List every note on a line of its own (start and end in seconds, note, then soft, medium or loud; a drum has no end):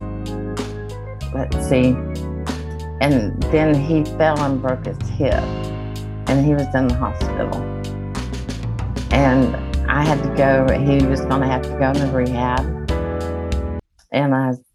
0.00 1.17 G#1 medium
0.00 0.53 G#2 medium
0.00 0.54 F#3 medium
0.00 1.47 G#3 medium
0.00 0.54 C4 soft
0.00 0.55 D#4 medium
0.00 1.48 D#4 medium
0.00 1.48 F#4 medium
0.00 1.52 C5 medium
0.26 0.92 G#4 loud
0.26 closed hi-hat medium
0.57 snare loud
0.57 clap medium
0.57 closed hi-hat medium
0.89 1.05 B4 medium
0.89 closed hi-hat soft
1.06 1.13 C5 medium
1.21 1.50 C#2 medium
1.21 1.54 D#5 medium
1.21 closed hi-hat medium
1.50 3.07 D#2 loud
1.50 2.43 D#3 medium
1.50 2.43 F#3 soft
1.50 3.37 A3 medium
1.50 2.44 A3 soft
1.50 2.44 C#4 medium
1.50 3.38 D#4 medium
1.50 3.38 F#4 medium
1.50 3.39 C#5 medium
1.50 1.82 F#5 medium
1.50 kick loud
1.50 closed hi-hat medium
1.83 2.00 D#5 medium
1.83 closed hi-hat soft
1.98 2.16 C#5 medium
2.15 2.48 B4 medium
2.15 closed hi-hat medium
2.47 3.38 A4 medium
2.47 snare loud
2.47 clap medium
2.47 closed hi-hat medium
2.80 closed hi-hat soft
3.10 3.42 F#1 medium
3.10 closed hi-hat medium
3.40 4.96 G#1 loud
3.40 4.33 G#2 medium
3.40 4.32 F#3 medium
3.40 5.27 G#3 medium
3.40 4.33 C4 medium
3.40 5.28 D#4 medium
3.40 4.33 D#4 medium
3.40 5.28 F#4 medium
3.40 3.49 B4 medium
3.40 kick loud
3.40 closed hi-hat medium
3.49 5.32 C5 medium
3.74 closed hi-hat soft
4.05 closed hi-hat medium
4.37 4.65 F#3 soft
4.37 4.66 C4 soft
4.37 4.66 D#4 soft
4.37 snare medium
4.37 clap medium
4.69 high tom medium
4.85 mid tom medium
5.00 5.29 F#1 medium
5.00 mid tom loud
5.32 6.23 G#1 loud
5.32 6.23 G#2 medium
5.32 5.74 D#3 soft
5.32 5.74 F#3 soft
5.32 7.17 G#3 medium
5.32 7.18 C4 medium
5.32 5.75 C4 medium
5.32 7.18 D#4 medium
5.32 7.18 F#4 medium
5.32 6.56 C5 medium
5.32 kick medium
5.32 crash medium
5.64 closed hi-hat medium
5.96 closed hi-hat medium
6.26 6.55 C2 medium
6.26 snare loud
6.26 clap medium
6.26 closed hi-hat medium
6.57 6.87 F#1 medium
6.57 6.88 F#5 medium
6.57 closed hi-hat soft
6.89 7.19 E1 medium
6.89 7.05 D#5 medium
6.89 kick loud
6.89 closed hi-hat medium
7.05 7.35 C5 medium
7.20 8.12 G1 loud
7.20 8.12 G2 medium
7.20 7.63 F3 medium
7.20 9.06 G3 medium
7.20 7.63 A3 medium
7.20 9.06 B3 medium
7.20 7.64 B3 medium
7.20 9.07 D4 medium
7.20 9.07 F4 medium
7.20 7.28 A#4 medium
7.20 kick loud
7.20 closed hi-hat medium
7.29 9.11 B4 medium
7.53 closed hi-hat soft
7.84 closed hi-hat medium
8.15 8.45 B1 loud
8.15 snare medium
8.15 clap medium
8.33 snare medium
8.47 8.76 A1 medium
8.47 snare medium
8.63 mid tom medium
8.79 9.08 B1 medium
8.79 floor tom loud
8.96 snare medium
9.09 10.01 C2 medium
9.09 10.02 C3 medium
9.09 10.01 F3 medium
9.09 10.01 A#3 medium
9.09 10.05 A#3 medium
9.09 10.05 C4 medium
9.09 10.01 D4 medium
9.09 10.05 F4 medium
9.09 10.04 G4 medium
9.09 10.04 C5 medium
9.09 kick loud
9.09 crash loud
9.42 closed hi-hat soft
9.74 kick loud
9.74 closed hi-hat medium
10.04 10.64 A1 loud
10.04 10.96 A2 medium
10.04 10.95 E3 medium
10.04 10.95 G3 soft
10.04 10.97 A3 medium
10.04 11.00 C#4 medium
10.04 10.96 C#4 medium
10.04 10.34 E4 medium
10.04 11.00 E4 medium
10.04 11.00 G4 medium
10.04 10.34 A4 medium
10.04 10.12 C5 medium
10.04 snare loud
10.04 closed hi-hat medium
10.12 11.03 C#5 medium
10.35 10.95 E4 medium
10.35 10.96 G4 medium
10.35 11.01 C#5 loud
10.35 closed hi-hat soft
10.68 10.97 C#2 medium
10.68 kick medium
10.68 closed hi-hat medium
10.98 12.54 D2 loud
10.98 11.90 D3 medium
10.98 11.41 E3 medium
10.98 11.41 F#3 medium
10.98 12.85 A3 medium
10.98 12.85 C4 medium
10.98 11.42 C4 medium
10.98 12.86 D4 medium
10.98 11.90 F#4 medium
10.98 12.86 F#4 medium
10.98 11.91 A4 medium
10.98 12.86 C5 medium
10.98 11.92 D5 loud
10.98 kick loud
10.98 closed hi-hat medium
11.31 closed hi-hat soft
11.63 closed hi-hat medium
11.93 12.22 E3 soft
11.93 12.22 F#3 soft
11.93 12.23 C4 soft
11.93 12.85 F#4 medium
11.93 12.85 A4 medium
11.93 12.61 D5 medium
11.93 snare loud
11.93 closed hi-hat medium
12.26 closed hi-hat soft
12.57 12.86 D2 loud
12.57 kick loud
12.57 closed hi-hat medium
12.87 13.79 E2 loud
12.87 13.79 E3 medium
12.87 13.79 F#3 medium
12.87 13.79 G#3 medium
12.87 13.79 B3 medium
12.87 13.79 D4 medium
12.87 13.79 E4 medium
12.87 13.79 B4 medium
12.87 kick loud
12.87 closed hi-hat medium
13.21 closed hi-hat medium
13.52 kick loud
13.52 closed hi-hat medium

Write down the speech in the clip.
let's see. And then he fell and broke his hip, and he was in the hospital. And I had to go, he was going to have to go into rehab. And I